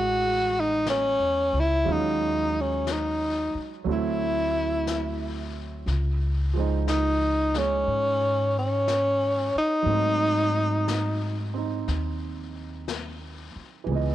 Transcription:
Already playing: A1 E3 G#3 A3 C#4 F#4
0.60 D#4
0.86 C#4, brush sweep, snare, hi-hat pedal
1.20 E2
1.53 C#2
1.60 E4
1.85 D#2 F#3 G#3 C#4 F4, brush sweep
1.92 D#4
2.61 C#4
2.87 brush sweep, snare, hi-hat pedal
2.92 D#4
3.54 muted upright bass stroke
3.84 D2 F#3 A3 C4, brush sweep
3.90 E4
4.87 brush sweep, snare, hi-hat pedal
5.86 C#2, brush sweep, snare
6.53 F3 G#3 C5
6.59 D#4
6.88 D#4, brush sweep, snare, hi-hat pedal
7.54 G#3 C#4, snare
7.58 C#4
7.87 G#2, brush sweep
8.59 C#4
8.88 brush sweep, snare, hi-hat pedal
9.55 D#4, muted upright bass stroke
9.82 G#2 F#3 A3
9.88 C4, brush sweep
9.93 D#4
10.88 brush sweep, snare, hi-hat pedal
11.54 C4 D#4
11.88 D#2, brush sweep, snare
12.88 brush sweep, snare, hi-hat pedal
13.56 muted upright bass stroke
13.84 C#2 E3 G#3, brush sweep
13.91 B3 D#5

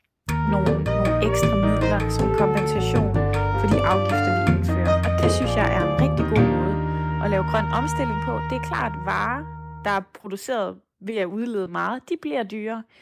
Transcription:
0.28 D#2 A#4, high conga, high timbale, claves
0.47 G3 G4 A#4, high conga
0.66 D5, high conga, high timbale, low timbale
0.86 A#1 G3 G4 A#4 D#5, high conga, high timbale
1.04 D#3 D#4 D#5, high conga, high timbale, claves
1.24 G3 G4 A#4 D5, high conga
1.42 A1, high conga, high timbale, low timbale, claves
1.63 D#3 D#4 D#5, high conga
1.81 D#3 D#4 C5 D#5, high conga, high timbale
2.00 A4, high conga, high timbale, claves
2.19 G3 G4 A4, high conga, low timbale
2.38 D2 F#3 F#4 A4, high conga, high timbale
2.57 high conga, high timbale, claves
2.76 A1 F#3 F#4 A4, high conga
2.95 G1, high conga, high timbale, low timbale
3.14 D3 D4 D5, high conga
3.33 A#4, high conga, high timbale, claves
3.52 F3 F4 G4, high conga
3.71 D5, high conga, high timbale, low timbale
3.90 G2 F3 F4 G4, high conga, high timbale
4.09 D3 D4 D5 F5, high conga, high timbale, claves
4.28 F3 F4 G4, high conga
4.47 F2, high conga, high timbale, low timbale, claves
4.66 D#3 D#4 D#5, high conga
4.85 D#3 D#4 D#5, high conga, high timbale
5.03 D#5, high conga, high timbale, claves
5.23 G#3 G#4 C5, high conga, low timbale
5.42 A#1 F3 F4 G#4 D5, high conga, high timbale
5.60 high conga, high timbale, claves
5.80 D2 F3 F4 G#4, high conga, high timbale
5.98 D#2, high conga, low timbale
6.17 D#3 D#4 D#5, high conga, low timbale
6.36 D#2 D#3 A#3 D4 D#4 F4 G4 A#4, low conga, low timbale, claves

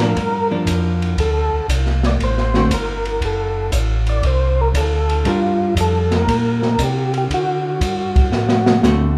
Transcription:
Already playing: A2 A#4
0.01 F3 A#3 D4
0.16 G2, kick, ride
0.51 F3 A#3 D4
0.66 F2, kick, hi-hat pedal, ride
1.02 ride
1.17 D2 A4, kick, ride
1.52 D2
1.68 C2, kick, hi-hat pedal, ride
1.86 snare
2.03 D5, snare, ride
2.19 A1, kick, ride
2.24 C5
2.38 snare
2.54 D3 A3 C4 F#4, snare
2.70 G1 A#4, kick, hi-hat pedal, ride
3.05 ride
3.21 F#1, kick, ride
3.25 A4
3.72 A1, kick, hi-hat pedal, ride
4.07 D5, ride
4.23 C2, kick, ride
4.27 C5
4.61 A#4
4.74 D2 A4, kick, hi-hat pedal, ride
5.09 ride
5.25 G2 G3 D4 F4 A#4, kick, ride
5.76 F2, kick, hi-hat pedal, ride
5.80 A4
6.11 snare, ride
6.16 A#4
6.27 A#2, kick, ride
6.62 snare
6.78 C3, kick, hi-hat pedal, ride
6.83 G4
7.14 G4, ride
7.30 D3, kick, ride
7.34 F#4
7.80 G2, kick, hi-hat pedal, ride
8.16 kick, ride
8.32 A2, snare
8.49 snare
8.66 snare
8.82 D2 D3 A3 C4 F#4, snare, hi-hat pedal

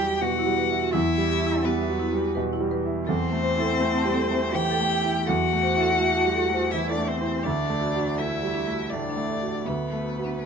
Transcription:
Already playing: E2 F#3 G3 E4 G4 G5
0.03 G4
0.21 B2 F#4 B4 F#5
0.39 E4
0.46 G3
0.58 B4
0.70 E4
0.92 E2 E4 E5
1.18 G3
1.29 G4
1.41 E4
1.46 E4
1.63 G3 B3 B4
1.82 E5
1.89 F#3
1.99 E4
2.13 G3
2.17 G4
2.35 B2 B4
2.53 E4
2.60 G3
2.71 B4
2.85 E4
3.06 E2 C4 A4 C5
3.32 A3
3.43 C5
3.57 E4 A4
3.79 A3 E5
3.96 A5
4.05 G3
4.14 A4
4.31 A3 C5
4.52 E3 G4 E5 G5
4.71 A4
4.80 A3
4.89 E5
5.04 E4
5.26 E2 F#4 A4 F#5
5.53 A3
5.63 C5
5.76 E4
5.80 A4
5.99 A3 E5
6.16 A5
6.25 G3
6.35 A4
6.49 A3
6.53 C5
6.70 E3 E4 E5
6.88 D4 A4 D5
6.98 A3
7.07 C4 C5 E5
7.21 E4
7.43 D2 D4 D5
7.70 A3
7.80 F#4
7.94 F#4
7.98 D4
8.17 A3 E4 A4 E5
8.35 D5
8.43 G3
8.54 D4
8.67 A3
8.72 F#4
8.90 A2 D4 A4 D5
9.10 D4
9.16 A3
9.28 A4
9.42 F#4
9.66 D2 B3 D4 B4
9.93 A3
10.04 F#4
10.18 F#4
10.24 D4

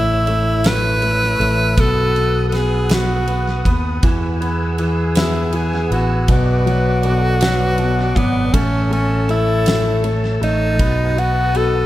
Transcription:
Already playing: A1 A3 E4 C#5 E5 E6
0.27 A3, ride
0.64 A3 B4, snare, ride
1.02 A3, ride
1.40 A1 A3, ride
1.77 B1 B3 F#4 A4 B4 F#5 D#6, kick, ride
2.16 B3, ride
2.49 B3 A4, ride
2.54 G#4, snare
2.89 B3 F#4, snare, ride
3.27 B3, ride
3.65 D#2 B3, kick, ride
4.03 E2 E3 G#4 G#5 E6, kick, ride
4.41 B3, ride
4.78 E3, ride
5.15 B3 E4, snare, ride
5.53 E3 G#4, ride
5.91 A1 B3 F#4, ride
6.28 B1 B2 F#4 B4 D5 D6, kick, ride
6.66 F#3, ride
7.03 B2 A4, ride
7.41 F#3 B4, snare, ride
7.78 B2, ride
8.16 G#1 F#3 B3, kick, ride
8.54 A1 A3 C#4 A4 C#5 A5 E6, kick, ride
8.91 A3 C#4, ride
9.29 A3 E4, ride
9.66 A3, snare, ride
10.04 A3, ride
10.41 A1 A3 D#4, ride
10.73 F4
10.79 B1 B3 F#4 B4 F#5 D#6, kick, ride
11.16 F#4, ride
11.54 B3 A4, ride

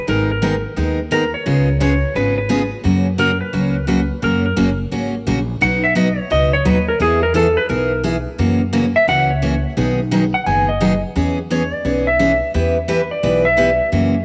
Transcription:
0.07 G#1 D#3 G#3 B3 D#4 A#4
0.32 A#4
0.42 D#3 G#3 B3 D#4 A#4
0.76 D#2 D#3 G#3 B3 D#4 A#4
1.11 D#3 G#3 B3 D#4 A#4
1.34 C#5
1.46 C#2 C#3 G#3 B3 F4 G#4
1.80 C#3 G#3 B3 F4 G#4 C#5
2.15 G#1 C#3 G#3 B3 F4 G#4 B4
2.38 B4
2.49 C#3 G#3 B3 F4 G#4
2.84 F#2 C#3 F#3 A#3 C#4 F#4
3.18 C#3 F#3 A#3 C#4 F#4 A#4
3.41 B4
3.53 C#2 C#3 F#3 A#3 C#4 F#4
3.87 C#3 F#3 A#3 C#4 F#4 B4
4.22 F#2 C#3 F#3 A#3 C#4 F#4 A#4
4.45 A#4
4.56 F#1 C#3 F#3 A#3 C#4 F#4
4.91 G#1 C#3 F#3 A#3 C#4 F#4
5.27 A#1 C#3 F#3 A#3 C#4 F#4
5.61 B1 B2 F#3 B3 D#4 F#4 F#5
5.84 E5
5.95 B2 F#3 B3 D#4 F#4 D#5
6.18 C#5
6.30 C#2 B2 F#3 B3 D#4 F#4 D#5
6.53 C#5
6.65 D#2 B2 F#3 B3 D#4 F#4 B4
6.88 A#4
7.00 E2 E3 B3 E4 G#4
7.23 A#4
7.34 E3 B3 E4 G#4 A4
7.57 B4
7.69 B1 E3 B3 E4 G#4 A#4
8.03 E3 B3 E4 G#4
8.38 F#2 C#3 E3 A#3 C#4 F#4
8.73 C#3 E3 A#3 C#4 F#4
8.96 E5
9.07 C#2 C#3 E3 A#3 C#4 F#4 F#5
9.31 C#5
9.42 C#3 E3 A#3 C#4 F#4
9.77 B1 B2 D#3 F#3 B3 D#4 G#4
10.11 B2 D#3 F#3 B3 D#4 G#4
10.34 F#5
10.46 F#1 B2 D#3 F#3 B3 D#4 G#4 G#5
10.69 D#5
10.80 B2 D#3 F#3 B3 D#4 G#4
11.16 E2 E3 B3 C#4 G#4
11.50 E3 B3 C#4 G#4 C#5
11.73 D5
11.85 B1 E3 B3 C#4 G#4
12.07 E5
12.19 E3 B3 C#4 G#4
12.54 E2 E3 B3 E4 G4 B4
12.88 E3 B3 E4 G4 B4
13.11 D5
13.23 B1 E3 B3 E4 G4 B4
13.45 E5
13.57 E3 B3 E4 G4 B4
13.92 F#2 C#3 E3 A#3 C#4 F#4

